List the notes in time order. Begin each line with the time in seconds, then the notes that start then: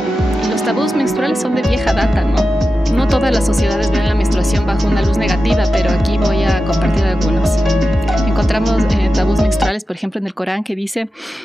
Already playing: F#3 G#3 B3 D#4 F#4 B4 F#5, riser
0.06 F#3
0.19 G#3, kick
0.31 D#4
0.42 F#3, shaker
0.55 G#3
0.67 F#3
0.80 D#4
0.92 D#4
1.05 F#3
1.16 F#4
1.28 B3
1.40 F#3
1.53 G#3
1.63 G#1 E3 G#3 C#5, kick, impact, shaker
1.76 E4, shaker
1.87 D#4 E5, shaker
2.01 G#3, shaker
2.13 C#4, kick
2.25 E4
2.37 G#3 D#5, shaker
2.49 C#4
2.61 G#3, kick, shaker
2.74 E4
2.86 D#4, shaker
2.97 G#3
3.09 C#4 C#5, kick, shaker
3.21 E4
3.34 G#3 B4, shaker
3.46 C#4
3.58 G#3 C#5, kick, shaker
3.69 E4, shaker
3.83 D#4, shaker
3.94 G#3, shaker
4.06 C#4, kick
4.18 E4
4.30 G#3, shaker
4.43 C#4
4.55 G#3, kick, shaker
4.66 E4
4.79 D#4, shaker
4.92 G#3
5.03 C#4, kick, shaker
5.16 E4
5.28 G#3, shaker
5.40 C#4
5.50 G#3 D#5, kick, shaker
5.64 E4, shaker
5.73 D#4 E5, shaker
5.88 G#3, shaker
6.00 C#4, kick
6.12 E4
6.22 G#3 D#5, shaker
6.37 C#4
6.46 G#3 C#5, kick, shaker
6.61 E4
6.69 D#4 E5, shaker
6.85 G#3
6.97 C#4, kick, shaker
7.09 E4
7.21 G#3, shaker
7.33 C#4
7.44 G#3 D#5, kick, shaker
7.57 E4, shaker
7.65 C#5, shaker
7.70 D#4
7.81 G#3, shaker
7.93 C#4, kick
8.06 E4 F#5
8.13 E5
8.17 G#3, shaker
8.31 C#4
8.42 G#3, kick, shaker
8.55 E4
8.66 D#4, shaker
8.78 G#3
8.90 C#4, kick, shaker
9.02 E4
9.14 G#3, shaker
9.26 C#4
9.39 G#1 F#3 G#3 F#4 B4 D#5, kick, shaker
9.51 D#4, shaker
9.62 B3 F#5, shaker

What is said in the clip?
Y los tabús menstruales son de vieja data, ¿no? No todas las sociedades ven la menstruación bajo una luz negativa, pero aquí voy a compartir algunos. Encontramos eh, tabús menstruales, por ejemplo, en el Corán que dice,